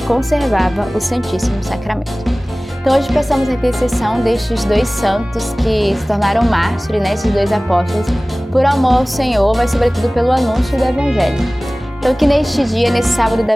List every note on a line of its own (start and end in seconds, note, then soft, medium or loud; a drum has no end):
0.00 0.12 A1 loud
0.00 0.12 E3 medium
0.00 0.13 A#3 medium
0.00 0.13 C4 medium
0.00 0.15 C4 medium
0.00 0.13 C4 medium
0.00 0.13 E4 medium
0.00 0.14 E4 loud
0.00 0.13 G4 loud
0.00 0.13 G4 medium
0.18 0.53 A#1 loud
0.18 0.50 E4 medium
0.18 0.49 G4 medium
0.18 muted clean electric guitar stroke soft
0.39 0.54 E3 medium
0.39 0.54 A#3 medium
0.39 0.54 C4 medium
0.39 0.54 E4 medium
0.39 0.55 G4 loud
0.39 0.55 G4 medium
0.39 closed hi-hat medium
0.51 0.80 E4 medium
0.51 0.80 G4 medium
0.59 0.95 G1 loud
0.59 0.64 E4 soft
0.59 0.64 G4 soft
0.59 kick loud
0.59 snare loud
0.81 0.95 E3 medium
0.81 0.96 A#3 medium
0.81 0.96 C4 medium
0.81 0.96 E4 medium
0.81 1.66 F4 medium
0.81 0.96 G4 loud
0.81 0.96 G4 medium
0.81 1.65 A4 medium
0.81 open hi-hat medium
1.01 1.37 F1 loud
1.01 hi-hat pedal medium
1.23 1.37 F3 medium
1.23 1.37 A3 medium
1.23 1.37 A3 loud
1.23 1.38 C4 medium
1.23 1.38 C4 loud
1.23 1.38 F4 medium
1.23 1.38 A4 loud
1.23 closed hi-hat medium
1.42 1.78 A1 medium
1.42 kick loud
1.42 snare loud
1.65 1.78 F3 loud
1.65 1.79 A3 loud
1.65 1.79 A3 medium
1.65 1.79 C4 medium
1.65 1.79 C4 loud
1.65 1.79 F4 medium
1.65 1.79 F4 loud
1.65 1.80 A4 medium
1.65 closed hi-hat medium
1.85 2.20 A1 medium
1.85 muted clean electric guitar stroke soft
2.06 2.20 F3 medium
2.06 2.21 A3 loud
2.06 2.20 A3 medium
2.06 2.21 C4 medium
2.06 2.21 C4 loud
2.06 2.21 F4 medium
2.06 2.21 A4 loud
2.06 closed hi-hat medium
2.26 2.61 F1 loud
2.26 kick loud
2.26 snare loud
2.48 2.62 F3 medium
2.48 2.62 A3 medium
2.48 2.62 C4 medium
2.48 2.62 F4 medium
2.48 2.63 A4 loud
2.48 open hi-hat medium
2.68 3.03 F1 loud
2.68 2.89 C4 medium
2.68 2.89 F4 loud
2.68 hi-hat pedal medium
2.89 3.03 F3 medium
2.89 3.04 G#3 loud
2.89 3.04 G#3 medium
2.89 3.04 C4 medium
2.89 3.08 C#4 medium
2.89 3.04 F4 medium
2.89 3.08 F4 loud
2.89 3.04 F4 loud
2.89 3.04 G#4 loud
2.89 closed hi-hat medium
3.09 3.44 G#1 loud
3.09 3.20 F4 medium
3.09 3.20 G#4 medium
3.09 kick loud
3.09 snare loud
3.30 3.45 F3 medium
3.30 3.45 G#3 loud
3.30 3.45 G#3 medium
3.30 3.45 C4 medium
3.30 3.46 C4 medium
3.30 3.45 F4 medium
3.30 3.50 F4 medium
3.30 3.46 F4 medium
3.30 3.46 G#4 loud
3.30 3.50 G#4 loud
3.30 closed hi-hat loud
3.51 3.86 A#1 medium
3.51 3.73 C4 medium
3.51 3.73 F4 medium
3.51 muted clean electric guitar stroke soft
3.72 3.86 F3 medium
3.72 3.87 G#3 medium
3.72 3.87 C4 medium
3.72 3.83 C#4 medium
3.72 3.87 F4 medium
3.72 3.83 F4 loud
3.72 3.87 F4 medium
3.72 3.87 G#4 loud
3.72 closed hi-hat medium
3.92 4.28 A1 medium
3.92 4.32 C4 medium
3.92 3.97 F4 soft
3.92 4.31 F4 loud
3.92 3.97 G#4 soft
3.92 kick loud
3.92 snare loud
4.14 4.28 F3 medium
4.14 4.28 G#3 medium
4.14 4.28 C4 medium
4.14 4.29 F4 medium
4.14 4.29 G#4 loud
4.14 open hi-hat soft
4.34 4.69 A#1 loud
4.34 4.55 A#3 medium
4.34 4.55 D#4 medium
4.34 hi-hat pedal medium
4.55 4.69 F3 medium
4.55 4.70 A#3 medium
4.55 5.81 A#3 medium
4.55 4.70 C#4 medium
4.55 5.81 C#4 loud
4.55 4.70 C#4 medium
4.55 4.70 F4 medium
4.55 4.70 F4 loud
4.55 4.70 A#4 loud
4.55 closed hi-hat medium
4.75 5.11 G#1 medium
4.75 kick loud
4.75 snare loud
4.97 5.11 F3 medium
4.97 5.11 A#3 loud
4.97 5.11 A#3 medium
4.97 5.12 C#4 medium
4.97 5.11 C#4 medium
4.97 5.12 F4 medium
4.97 5.12 F4 loud
4.97 5.12 A#4 loud
4.97 closed hi-hat medium
5.17 5.52 A#1 medium
5.17 muted clean electric guitar stroke soft
5.38 5.52 F3 medium
5.38 5.53 A#3 medium
5.38 5.52 A#3 medium
5.38 5.53 C#4 medium
5.38 5.53 F4 medium
5.38 5.53 A#4 loud
5.38 closed hi-hat medium
5.58 5.94 D2 loud
5.58 kick loud
5.58 snare loud
5.80 5.94 F3 medium
5.80 5.94 A#3 medium
5.80 5.94 C#4 medium
5.80 5.95 F4 medium
5.80 5.95 A#4 medium
5.80 open hi-hat medium
5.90 snare medium
6.00 6.35 D#2 loud
6.00 hi-hat pedal medium
6.21 6.35 G3 loud
6.21 6.36 A#3 medium
6.21 6.36 A#3 loud
6.21 6.61 C4 medium
6.21 6.36 D#4 medium
6.21 6.61 D#4 medium
6.21 6.36 D#4 loud
6.21 6.36 G4 medium
6.21 6.36 A#4 loud
6.21 closed hi-hat medium
6.41 6.77 F2 loud
6.41 kick loud
6.41 snare loud
6.62 6.76 G3 loud
6.62 6.77 A#3 loud
6.62 6.77 A#3 medium
6.62 6.84 C#4 medium
6.62 6.77 D#4 medium
6.62 6.83 F4 loud
6.62 6.78 G4 medium
6.62 6.77 G4 loud
6.62 6.78 A#4 loud
6.62 closed hi-hat medium
6.83 7.18 D#2 medium
6.83 7.14 D#4 medium
6.83 7.13 G4 medium
6.83 muted clean electric guitar stroke soft
7.04 7.18 G3 medium
7.04 7.19 A#3 loud
7.04 7.18 A#3 medium
7.04 7.19 D#4 medium
7.04 7.19 G4 medium
7.04 7.19 A#4 loud
7.04 closed hi-hat medium
7.14 7.44 D#4 medium
7.14 7.44 G4 medium
7.24 7.60 G2 medium
7.24 7.28 G4 soft
7.24 7.28 A#4 soft
7.24 kick loud
7.24 snare loud
7.45 7.60 G3 medium
7.45 7.60 A#3 loud
7.45 7.60 A#3 medium
7.45 7.60 D#4 medium
7.45 7.60 D#4 loud
7.45 8.30 F4 medium
7.45 7.60 G4 medium
7.45 7.61 G4 medium
7.45 8.29 A4 loud
7.45 7.61 A#4 loud
7.45 closed hi-hat medium
7.66 8.01 F2 loud
7.87 8.01 F3 medium
7.87 8.01 A3 loud
7.87 8.02 A3 medium
7.87 8.02 C4 medium
7.87 8.02 F4 medium
7.87 8.02 A4 loud
7.87 closed hi-hat medium
8.07 8.43 D#2 loud
8.07 kick loud
8.07 snare loud
8.28 8.43 F3 medium
8.28 8.43 A3 loud
8.28 8.43 C4 medium
8.28 8.43 F4 medium
8.28 8.44 F4 medium
8.28 8.44 A4 loud
8.28 closed hi-hat loud
8.48 8.84 F2 medium
8.48 muted clean electric guitar stroke soft
8.70 8.84 F3 medium
8.70 8.85 A3 medium
8.70 8.85 C4 medium
8.70 8.85 F4 medium
8.70 8.85 A4 loud
8.70 closed hi-hat medium
8.90 9.25 A1 loud
8.90 kick loud
8.90 snare loud
9.11 9.26 F3 medium
9.11 9.26 A3 medium
9.11 9.26 C4 medium
9.11 9.27 F4 medium
9.11 9.27 A4 loud
9.11 open hi-hat soft
9.31 9.73 A#1 loud
9.31 hi-hat pedal medium
9.53 9.67 F3 medium
9.53 9.68 A#3 medium
9.53 9.67 A#3 medium
9.53 9.93 A#3 medium
9.53 9.68 C#4 medium
9.53 9.92 C#4 loud
9.53 9.68 C#4 loud
9.53 9.68 F4 medium
9.53 9.68 A#4 medium
9.53 closed hi-hat medium
9.72 10.08 F2 loud
9.72 kick loud
9.72 snare loud
9.72 clap loud
9.94 10.09 F3 medium
9.94 10.09 A#3 medium
9.94 10.15 C4 medium
9.94 10.09 C#4 medium
9.94 10.15 D#4 loud
9.94 10.10 F4 medium
9.94 10.10 A#4 loud
9.94 closed hi-hat medium
10.14 10.50 D#2 medium
10.14 10.53 C#4 medium
10.14 10.53 F4 medium
10.14 muted clean electric guitar stroke soft
10.35 10.50 F3 medium
10.35 10.50 A#3 medium
10.35 10.50 C#4 medium
10.35 10.51 C#4 medium
10.35 10.50 F4 medium
10.35 10.51 F4 medium
10.35 10.51 A#4 loud
10.35 closed hi-hat medium
10.56 10.91 C2 medium
10.56 10.60 F4 soft
10.56 10.97 F4 medium
10.56 10.60 A#4 soft
10.56 10.97 A#4 loud
10.56 kick loud
10.56 snare loud
10.56 clap medium
10.77 10.91 F3 medium
10.77 10.92 A#3 medium
10.77 10.92 C#4 medium
10.77 10.92 F4 medium
10.77 10.92 A#4 loud
10.77 closed hi-hat medium
10.97 11.39 C#2 loud
10.97 11.57 F4 medium
10.97 11.57 G#4 loud
11.19 11.33 F3 medium
11.19 11.33 B3 medium
11.19 11.34 C#4 medium
11.19 11.34 F4 medium
11.19 11.34 G#4 medium
11.19 closed hi-hat medium
11.37 11.74 B1 loud
11.37 kick loud
11.37 snare loud
11.37 clap loud
11.60 11.74 F3 medium
11.60 11.75 B3 loud
11.60 11.74 B3 medium
11.60 11.75 C#4 medium
11.60 11.79 D#4 medium
11.60 11.75 F4 medium
11.60 11.79 F#4 medium
11.60 11.75 G#4 loud
11.60 closed hi-hat medium
11.80 12.16 G#1 medium
11.80 12.22 C#4 medium
11.80 12.22 F4 medium
11.80 muted clean electric guitar stroke soft
12.01 12.15 F3 medium
12.01 12.16 B3 medium
12.01 12.16 C#4 medium
12.01 12.16 C#4 loud
12.01 12.17 F4 medium
12.01 12.16 F4 loud
12.01 12.17 G#4 loud
12.01 closed hi-hat medium
12.21 12.57 F1 loud
12.21 12.54 B3 medium
12.21 12.54 D#4 medium
12.21 kick loud
12.21 snare loud
12.21 clap medium
12.43 12.57 F3 medium
12.43 12.58 B3 medium
12.43 12.57 B3 loud
12.43 12.58 C#4 medium
12.43 12.58 F4 medium
12.43 12.58 F4 loud
12.43 12.58 G#4 loud
12.43 closed hi-hat medium
12.53 snare medium
12.63 12.98 F#1 loud
12.84 12.98 F#3 medium
12.84 12.99 A#3 loud
12.84 12.99 A#3 medium
12.84 12.99 C#4 medium
12.84 13.42 C#4 medium
12.84 13.42 F4 loud
12.84 12.99 F#4 medium
12.84 13.00 A#4 loud
12.84 closed hi-hat medium
13.03 13.40 G#1 loud
13.03 kick loud
13.03 snare loud
13.03 clap loud
13.25 13.40 F#3 medium
13.25 13.40 A#3 loud
13.25 13.40 C#4 loud
13.25 13.41 C#4 medium
13.25 13.41 F#4 medium
13.25 13.41 A#4 loud
13.25 closed hi-hat loud